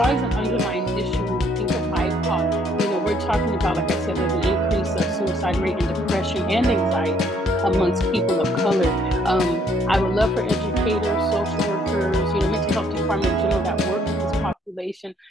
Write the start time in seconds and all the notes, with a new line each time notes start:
Already playing: C#4 E4 A#4
0.03 B1 B2 F#3 B3 C#4 D#4 A#4 B4 F#5, kick, closed hi-hat, tambourine
0.07 F#4
0.19 closed hi-hat
0.31 F#4, kick, closed hi-hat
0.44 D#5, closed hi-hat
0.58 B4 D#5, snare, tambourine
0.86 B1 F#4 C#5, closed hi-hat, tambourine
1.00 closed hi-hat
1.13 A#1 B4, kick, closed hi-hat
1.27 closed hi-hat
1.40 B1 F#4, kick, closed hi-hat, tambourine
1.56 closed hi-hat
1.68 D#2 D#4 D#5, snare, tambourine
1.83 closed hi-hat
1.95 E2 E3 B3 D#4 F#4 G#4, kick, closed hi-hat, tambourine
2.00 G#4
2.10 closed hi-hat
2.23 E3 B4 E5, closed hi-hat, tambourine
2.38 closed hi-hat
2.52 G#4, closed hi-hat
2.65 D#5, closed hi-hat
2.79 B4 D#5, snare, tambourine
2.92 closed hi-hat
3.06 E2 G#4 C#5, closed hi-hat, tambourine
3.20 closed hi-hat
3.33 E2 B4, kick, closed hi-hat, tambourine
3.47 closed hi-hat
3.61 D#2 G#4, kick, snare, closed hi-hat, tambourine
3.75 D#5, closed hi-hat
3.88 E2 D#4 C#5, snare, tambourine
4.03 closed hi-hat
4.15 D#2 B3 D#4 F#4 G#4 B4, closed hi-hat, tambourine
4.29 closed hi-hat
4.41 E2 E3 G#3 A3 C#4 E4 G#4 C#5 E5, kick, closed hi-hat, tambourine
4.46 B4
4.71 G#4, kick, closed hi-hat
4.85 D#5, closed hi-hat
4.98 C#5 D#5, snare, tambourine
5.13 closed hi-hat
5.27 E2 G#4 C#5, closed hi-hat, tambourine
5.40 closed hi-hat
5.54 C#5, kick, closed hi-hat
5.67 closed hi-hat
5.80 D#2 G#4, kick, snare, closed hi-hat, tambourine
5.95 closed hi-hat
6.08 E2 E4 D#5, snare, tambourine
6.23 closed hi-hat
6.36 F2 G#4, closed hi-hat, tambourine
6.50 closed hi-hat
6.62 F#2 F#3 C#4 E4 G#4 A#4 C#5 E5, kick, closed hi-hat, tambourine
6.67 A#4
6.78 closed hi-hat
6.91 A#4, closed hi-hat
7.05 D#5, closed hi-hat
7.19 C#5, snare, tambourine
7.32 closed hi-hat
7.46 F#2 A#4 E5, kick, closed hi-hat, tambourine
7.59 closed hi-hat
7.73 E2 C#5 D#5, kick, closed hi-hat, tambourine
7.88 F#2
8.01 A#4, kick, snare, closed hi-hat, tambourine
8.15 A#2 C#5, closed hi-hat
8.29 E4 E5, muted picked electric bass stroke, tambourine
8.44 B2, snare
8.56 F#3 A#4 E5, snare, tambourine
8.71 snare
8.81 B1 B2 F#3 B3 C#4 D#4 F#4 B4, kick, closed hi-hat
8.85 A#4 F#5, tambourine
8.97 closed hi-hat
9.11 F#4, kick, closed hi-hat, tambourine
9.26 D#5, closed hi-hat
9.40 B4 D#5, snare, tambourine
9.67 B1 F#4 C#5, closed hi-hat, tambourine
9.80 closed hi-hat
9.94 A#1 B4, kick, closed hi-hat
10.21 B1 F#4, kick, snare, closed hi-hat, tambourine
10.37 closed hi-hat
10.49 D#2 D#4 D#5, snare, tambourine
10.64 closed hi-hat
10.74 E2 E3 B3 D#4 F#4 G#4, kick, closed hi-hat, tambourine
10.78 E3 G#4
10.90 closed hi-hat
11.03 E3 B4 E5, closed hi-hat, tambourine
11.31 G#4, closed hi-hat, tambourine
11.44 D#5, closed hi-hat
11.57 B4 D#5, snare, tambourine
11.86 E2 G#4 C#5, closed hi-hat, tambourine
12.01 closed hi-hat
12.12 E2 B4, kick, closed hi-hat, tambourine
12.41 D#2 G#4, kick, closed hi-hat, tambourine
12.54 D#5, closed hi-hat
12.67 E2 D#4 C#5, snare, tambourine
12.84 closed hi-hat
12.95 D#2 G#4 B4, closed hi-hat, tambourine
13.10 closed hi-hat
13.22 E2 E3 G#3 A3 B3 C#4 E4 C#5 E5, kick, closed hi-hat, tambourine
13.27 G#4
13.38 closed hi-hat
13.51 G#4, kick, closed hi-hat, tambourine
13.65 D#5, closed hi-hat
13.78 C#5 D#5, snare, tambourine
13.92 closed hi-hat
14.06 E2 G#4 C#5, closed hi-hat, tambourine
14.20 closed hi-hat
14.33 D#2 C#5, kick, closed hi-hat, tambourine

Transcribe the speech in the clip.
always an underlying issue when you think of bipoc you know we're talking about like i said there's an increase of suicide rate and depression and anxiety amongst people of color. Um, i would love for educators social workers you know mental health department in general that work with this population